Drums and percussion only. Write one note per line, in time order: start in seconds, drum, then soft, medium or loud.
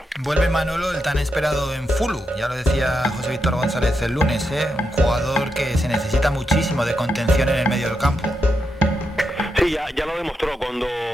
0.36 cowbell medium
0.36 djembe tone medium
0.36 djembe bass medium
0.56 cowbell soft
0.94 cowbell soft
0.94 djembe slap medium
1.14 djembe bass medium
1.33 cowbell soft
1.52 cowbell soft
1.52 djembe tone medium
1.89 cowbell soft
1.89 djembe bass medium
2.08 djembe slap medium
2.28 cowbell soft
2.66 bombo low medium
2.66 cowbell medium
2.66 djembe tone medium
2.66 djembe bass medium
2.66 low conga medium
2.86 cowbell soft
3.05 bombo rim medium
3.05 high conga medium
3.24 cowbell soft
3.24 djembe slap medium
3.24 high conga soft
3.44 bombo low medium
3.44 low conga medium
3.62 bombo rim medium
3.62 cowbell soft
3.62 high conga soft
3.82 cowbell soft
3.82 high conga soft
3.82 djembe tone medium
3.82 djembe bass medium
4.02 bombo rim soft
4.21 bombo rim medium
4.21 bombo low medium
4.21 cowbell medium
4.21 high conga medium
4.21 low conga medium
4.41 bombo rim soft
4.41 djembe slap medium
4.60 cowbell medium
4.79 bombo rim medium
4.79 high conga soft
4.98 bombo low medium
4.98 cowbell medium
4.98 djembe tone medium
4.98 low conga medium
4.98 djembe bass medium
5.18 cowbell soft
5.36 bombo rim medium
5.36 high conga medium
5.56 cowbell soft
5.56 djembe slap soft
5.56 high conga soft
5.75 bombo low medium
5.75 low conga medium
5.94 bombo rim medium
5.94 cowbell soft
5.94 high conga soft
6.13 cowbell medium
6.13 djembe tone medium
6.13 high conga soft
6.13 djembe bass medium
6.33 bombo rim soft
6.51 bombo rim medium
6.51 bombo low medium
6.51 cowbell medium
6.51 high conga medium
6.51 low conga medium
6.71 bombo rim soft
6.71 djembe slap medium
6.90 cowbell medium
7.09 bombo rim medium
7.09 high conga soft
7.28 bombo low medium
7.28 cowbell medium
7.28 djembe tone medium
7.28 low conga medium
7.28 djembe bass medium
7.48 cowbell medium
7.66 bombo rim medium
7.66 high conga medium
7.85 cowbell soft
7.85 djembe slap medium
7.85 high conga soft
8.05 bombo low medium
8.05 low conga medium
8.24 bombo rim medium
8.24 cowbell soft
8.24 high conga medium
8.43 cowbell soft
8.43 djembe tone medium
8.43 high conga soft
8.43 djembe bass medium
8.63 bombo rim soft
8.81 bombo rim medium
8.81 bombo low medium
8.81 cowbell medium
8.81 high conga medium
8.81 low conga medium
9.01 bombo rim soft
9.01 djembe slap medium
9.19 cowbell soft
9.39 bombo rim medium
9.39 high conga soft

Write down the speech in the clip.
Vuelve Manolo, el tan esperado en Fulu, ya lo decía José Víctor González el lunes, ¿eh? un jugador que se necesita muchísimo de contención en el medio del campo. Sí, ya, ya lo demostró cuando